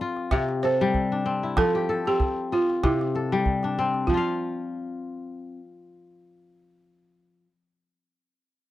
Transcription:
Already playing: F3 C4 D4 G4 A4 D5
0.01 F4
0.17 calabash click
0.31 C3 E5, calabash thump, calabash click
0.49 calabash click
0.62 A4 C5, calabash click
0.81 G3
0.94 calabash thump
1.12 D4
1.26 C4, calabash click
1.43 E4
1.57 F3 A4, calabash thump, calabash click
1.75 G4
1.89 A4
2.06 C4 G4, calabash click
2.20 calabash thump, calabash click
2.52 F4, calabash click
2.70 calabash click
2.84 C3 E4, calabash thump, calabash click
3.01 calabash click
3.15 A4, calabash click
3.32 G3, calabash click
3.46 calabash thump
3.63 D4, calabash click
3.79 C4
3.94 calabash click
4.07 F3 F4, calabash thump
4.14 F4 F5

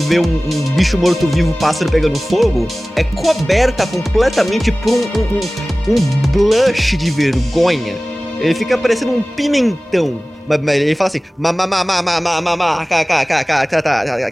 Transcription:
Already playing: A#3 D#4 C5
0.11 closed hi-hat, high conga
0.24 kick, closed hi-hat
0.51 open hi-hat
0.66 closed hi-hat
0.78 kick, closed hi-hat
0.93 high conga
1.06 open hi-hat
1.20 closed hi-hat, low conga
1.33 kick, closed hi-hat
1.60 open hi-hat, high conga, low conga
1.75 closed hi-hat
1.88 kick, closed hi-hat
2.03 closed hi-hat
2.15 open hi-hat
2.30 closed hi-hat, high conga
2.42 kick, closed hi-hat
2.70 open hi-hat
2.85 closed hi-hat
2.97 G#3 D4 A#4, kick, closed hi-hat
3.12 high conga
3.24 open hi-hat
3.39 closed hi-hat, low conga
3.51 kick, closed hi-hat
3.78 open hi-hat, high conga, low conga
3.93 closed hi-hat
4.06 kick, closed hi-hat
4.21 closed hi-hat
4.33 open hi-hat
4.48 closed hi-hat, high conga
4.60 kick, closed hi-hat
4.88 open hi-hat
5.03 closed hi-hat
5.15 kick, closed hi-hat
5.30 high conga
5.42 open hi-hat
5.57 closed hi-hat, low conga
5.69 kick, closed hi-hat
5.84 closed hi-hat
5.97 open hi-hat, high conga, low conga
6.12 closed hi-hat
6.24 kick, closed hi-hat
6.39 closed hi-hat
6.51 open hi-hat
6.66 closed hi-hat, high conga
6.79 kick, closed hi-hat
6.93 closed hi-hat
7.06 open hi-hat
7.20 closed hi-hat
7.33 A#3 D#4 C5, kick, crash

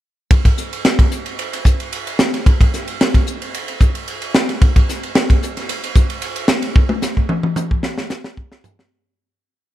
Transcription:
0.31 kick, ride
0.45 kick, ride
0.58 hi-hat pedal
0.73 ride
0.85 snare, ride
0.99 kick, ride
1.12 hi-hat pedal
1.26 ride
1.39 ride
1.53 ride
1.65 kick, hi-hat pedal
1.80 ride
1.93 ride
2.07 ride
2.19 snare, hi-hat pedal
2.34 snare, ride
2.46 kick, ride
2.61 kick, ride
2.74 snare, hi-hat pedal
2.88 ride
3.01 snare, ride
3.14 kick, ride
3.27 hi-hat pedal
3.42 ride
3.54 ride
3.68 ride
3.81 kick, hi-hat pedal
3.95 ride
4.08 ride
4.22 ride
4.34 snare, hi-hat pedal
4.49 snare, ride
4.62 kick, ride
4.76 kick, ride
4.89 snare, hi-hat pedal
5.03 ride
5.15 snare, ride
5.30 kick, ride
5.43 hi-hat pedal
5.57 snare, ride
5.69 ride
5.84 ride
5.95 kick, hi-hat pedal
6.10 ride
6.22 ride
6.36 ride
6.48 snare, hi-hat pedal
6.62 snare, ride
6.76 kick
6.89 high tom
7.02 snare, hi-hat pedal
7.17 kick
7.29 mid tom
7.43 mid tom
7.56 hi-hat pedal, mid tom
7.71 kick
7.83 snare
7.98 snare
8.10 snare, hi-hat pedal
8.24 snare
8.37 kick
8.52 snare
8.64 floor tom, hi-hat pedal
8.79 snare

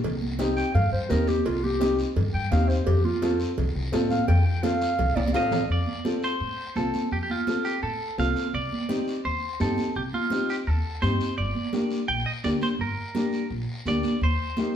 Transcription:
0.04 C2, cowbell, high conga, low conga, long guiro
0.22 high conga
0.39 C4 D#4 G4, cowbell, high conga, short guiro
0.57 G5, short guiro
0.74 G2 F5, cowbell, high conga, low conga, long guiro
0.92 G2 C5
1.09 D#2 C4 D#4 G4 A#4, cowbell, high conga, low conga, short guiro
1.27 G4, high conga, short guiro
1.45 C2 F4, cowbell, high conga, long guiro
1.64 G4, high conga
1.80 C4 D#4 G4, cowbell, high conga, short guiro
1.99 short guiro
2.16 G2, cowbell, high conga, low conga, long guiro
2.34 G2 G5
2.51 D#2 C4 D#4 G4 F5, cowbell, high conga, low conga, short guiro
2.69 C5, short guiro
2.86 F2 G4, cowbell, high conga, low conga, long guiro
3.04 F4, high conga
3.22 C4 F4 A4, cowbell, high conga, short guiro
3.40 short guiro
3.58 C2, cowbell, high conga, low conga, long guiro
3.75 C2
3.92 A2 C4 F4 A4, cowbell, high conga, low timbale, short guiro
4.10 F5, high conga, short guiro
4.28 F2 G5, cowbell, high conga, low conga, long guiro
4.46 G5
4.63 C4 F4 A4 F5, cowbell, high conga, short guiro
4.81 short guiro
4.98 C2, cowbell, high conga, low conga, long guiro
5.16 C2 D5, high conga, high timbale
5.28 high conga
5.34 A2 C4 F4 A4 D#5 F5, cowbell, high timbale, short guiro
5.51 low conga, low timbale, short guiro
5.69 F2 D5, high conga, long guiro
5.86 high conga
6.05 C4 F4 A4, high conga, short guiro
6.23 C5, short guiro
6.40 A2, high conga, long guiro
6.76 C2 C4 F4 A4, high conga, short guiro
6.94 high conga, short guiro
7.11 F2 G4, high conga, long guiro
7.23 G4
7.29 F4, high conga
7.47 C4 F4 A4, high conga, short guiro
7.65 G4, short guiro
7.83 A2 A4, high conga, long guiro
8.18 C2 C4 F4 A4 F5, high conga, short guiro
8.36 high conga, short guiro
8.53 C2 D5, high conga, long guiro
8.72 high conga
8.89 C4 D#4 G4, high conga, short guiro
9.08 short guiro
9.25 D#2 C5, high conga, long guiro
9.60 G2 C4 D#4 G4 A4, high conga, short guiro
9.77 high conga, short guiro
9.95 C2 G4, high conga, long guiro
10.13 F4, high conga
10.30 C4 D#4 G4, high conga, short guiro
10.49 G4, short guiro
10.67 D#2 A4, high conga, long guiro
11.02 G2 C4 D#4 G4 C5, high conga, short guiro
11.20 short guiro
11.37 G1 D5, high conga, long guiro
11.55 high conga
11.73 A#3 D4 G4, high conga, short guiro
11.91 short guiro
12.08 A#1 G5, high conga, long guiro
12.26 D#5
12.44 D2 A#3 D4 G4 D5, high conga, short guiro
12.61 C5, high conga, short guiro
12.79 G1 A#4, high conga, long guiro
13.15 A#3 D4 G4, high conga, short guiro
13.33 short guiro
13.50 A#1, high conga, long guiro
13.86 D2 A#3 D4 G4 D5, high conga, short guiro
14.03 high conga, short guiro
14.21 D#2 C5, high conga, long guiro
14.57 A#3 D#4 G4, high conga, short guiro

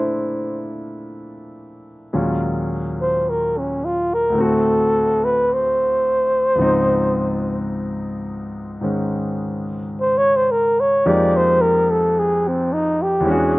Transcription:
Already playing: A#2 F3 A3 A#3 C4 D4 E4 C5
2.13 D#2 A#2 F#3 G#3 C#4 F4
3.01 C5
3.30 A#4
3.58 C#4
3.85 F4
4.14 A#4
4.30 D2 A2
4.35 A3 C4
4.40 F#4 A4
5.25 B4
5.53 C5
6.56 C#2 G#2 F3
6.60 C4 D#4
8.81 G#2 D#3 G#3 C#4
10.01 C5
10.18 C#5
10.36 C5
10.51 A#4
10.80 C#5
11.06 F2 F3 G#3 A#3 D#4 G4 D5
11.36 C5
11.61 A#4
11.91 A4
12.19 G#4
12.48 C4
12.73 D#4
13.02 G4
13.20 E2 E3
13.24 G#3 C#4
13.29 D4 F#4 G#4

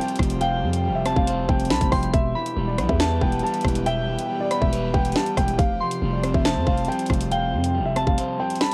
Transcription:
Already playing: F3 G3 C4 G4 C5 G5
0.01 closed hi-hat
0.08 closed hi-hat
0.16 F1 F3, kick, cross-stick, closed hi-hat
0.23 closed hi-hat
0.30 closed hi-hat
0.41 C3 F5 G5, closed hi-hat
0.62 F2 F3
0.73 closed hi-hat
0.84 G3
0.89 F1
0.95 E5
1.06 C4 A5, cross-stick, closed hi-hat
1.16 F1 F5, kick
1.27 C5, closed hi-hat
1.49 F1 C4 G5, kick
1.60 closed hi-hat
1.65 closed hi-hat
1.70 C2 G3 A5 B5, snare, closed hi-hat
1.76 closed hi-hat
1.81 F1, kick, closed hi-hat
1.92 F1 F3 G5 C6, kick, cross-stick, open hi-hat
2.03 closed hi-hat
2.13 E1 B2 E3 B3 G4 E5, kick, closed hi-hat
2.35 E3 B5
2.46 closed hi-hat
2.57 E1 G3
2.68 D5
2.78 B1 B3, cross-stick, closed hi-hat
2.89 E2 E5, kick
3.00 B4 A5, snare, closed hi-hat
3.21 E1 B3 G5, kick
3.32 closed hi-hat
3.39 G3 A5, closed hi-hat
3.47 closed hi-hat
3.54 closed hi-hat
3.61 E1 E3, kick, cross-stick, closed hi-hat
3.68 closed hi-hat
3.75 closed hi-hat
3.86 B2 E5 G5, closed hi-hat
4.08 E3
4.19 closed hi-hat
4.29 G3
4.40 D5
4.51 B3 B5, cross-stick, closed hi-hat
4.62 E1 E5, kick
4.73 B4, closed hi-hat
4.94 E1 B3 G5, kick
5.05 closed hi-hat
5.12 G3 A5, snare, closed hi-hat
5.19 closed hi-hat
5.26 closed hi-hat
5.37 E1 E3 G5, kick, cross-stick, closed hi-hat
5.48 closed hi-hat
5.58 F1 C3 F3 C4 F5, kick, closed hi-hat
5.80 F3 C6
5.91 closed hi-hat
6.02 F1 G3
6.13 D5
6.23 C4, cross-stick, closed hi-hat
6.34 F1 E5, kick
6.45 C5 A5, snare, closed hi-hat
6.56 F2
6.67 F1 C4 F5, kick
6.78 closed hi-hat
6.85 G3 G5, closed hi-hat
6.92 closed hi-hat
6.99 closed hi-hat
7.06 F1 F3, kick, cross-stick, closed hi-hat
7.13 closed hi-hat
7.21 closed hi-hat
7.31 C3 F5 G5, closed hi-hat
7.53 F2 F3
7.64 closed hi-hat
7.75 G3
7.80 F1
7.86 E5
7.96 C4 A5, cross-stick, closed hi-hat
8.07 F1 F5, kick
8.18 C5, closed hi-hat
8.39 C4 G5
8.50 closed hi-hat
8.56 closed hi-hat
8.61 G3 A5 B5, snare, closed hi-hat
8.66 closed hi-hat

